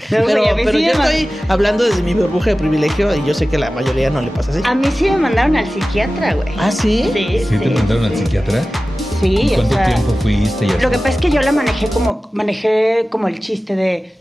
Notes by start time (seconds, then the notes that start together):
0.45 C4 D#4 G4 A#4 D5, kick
0.69 high conga
0.94 kick, clap
1.18 low conga
1.31 high conga
1.43 kick
1.92 kick, clap
2.05 high conga, low conga
2.29 low conga
2.40 A4, kick
2.64 high conga
2.89 kick, clap
3.13 low conga
3.27 high conga
3.38 kick
3.87 kick, clap
4.00 high conga, low conga
4.23 low conga
4.35 F#3 C#4 F4 A#4 D#5, kick
4.60 high conga
4.84 kick, clap
5.08 F#3 C#4 D#4 F4, low conga
5.21 high conga
5.33 kick
5.45 F#3 C#4 D#4 F4
5.82 kick, clap
5.95 high conga, low conga
6.06 F#3 C#4 D#4 F4
6.20 low conga
6.30 F5, kick
6.55 high conga
6.79 kick, clap
7.03 F#3 C#4 D#4 F4, low conga
7.18 high conga
7.28 F#3 C#4 D#4 F4, kick
7.53 high tom
7.65 F#3 C#4 D#4 F#4
7.77 kick, clap, mid tom
7.89 mid tom, high conga, low conga
8.14 mid tom, low conga
8.26 C2 C4 G4 A#4 D5, kick, closed hi-hat, high bongo
8.43 C5
8.50 open hi-hat, high bongo, high conga
8.63 closed hi-hat
8.74 kick, clap, closed hi-hat, high woodblock
8.81 F5
8.88 high bongo, low conga
8.98 A#3 C4 D4 D#4, open hi-hat
9.11 D#2, closed hi-hat, high bongo, high conga
9.23 kick, closed hi-hat
9.35 G1 A#3 C4 D4 D#4, closed hi-hat, low conga, high woodblock
9.47 C5, open hi-hat, high bongo
9.61 C2
9.72 kick, clap, closed hi-hat, high bongo
9.85 C5, closed hi-hat, high conga
9.91 closed hi-hat
9.96 A#3 C4 D4 D#4, open hi-hat
10.09 closed hi-hat, high bongo
10.21 A4, kick, closed hi-hat
10.34 C2, high bongo
10.45 open hi-hat, high conga
10.58 C5, closed hi-hat
10.69 C5, kick, clap, closed hi-hat, high bongo, high woodblock
10.83 low conga
10.94 A#3 C4 D4 D#4 D#5, open hi-hat, high bongo
11.07 D#2, closed hi-hat, high conga
11.18 C2 A#3 C4 D4 D#4, kick, closed hi-hat
11.31 closed hi-hat, high bongo, low conga, high woodblock
11.43 open hi-hat
11.56 D#5, high bongo
11.67 G1, kick, clap, closed hi-hat
11.80 A#3 C4 D4 D#4, closed hi-hat, high conga
11.86 closed hi-hat
11.91 C2 F5, open hi-hat, high bongo
12.05 closed hi-hat